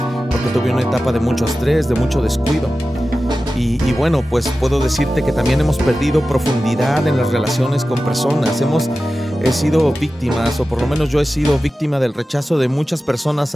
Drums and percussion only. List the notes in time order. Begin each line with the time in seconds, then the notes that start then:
0.31 kick, crash
0.47 hi-hat pedal
0.81 ride
0.97 ride
1.47 snare, hi-hat pedal, ride
1.96 ride
2.46 snare, hi-hat pedal, ride
2.80 ride
2.95 high tom
3.12 high tom
3.29 snare
3.46 snare, hi-hat pedal
3.79 kick, crash
4.45 snare, hi-hat pedal, ride
4.62 snare
4.79 snare
4.96 ride
5.46 snare, hi-hat pedal, ride
5.79 kick, crash
6.46 snare, hi-hat pedal, ride
6.80 snare
6.96 ride
7.47 snare, hi-hat pedal, ride
7.97 ride
8.30 ride
8.46 snare, hi-hat pedal, ride
8.79 ride
8.96 ride
9.46 snare, hi-hat pedal, ride
9.79 ride
9.95 ride
10.30 snare
10.46 snare, hi-hat pedal, ride
10.79 ride
10.96 ride
11.45 snare, hi-hat pedal, ride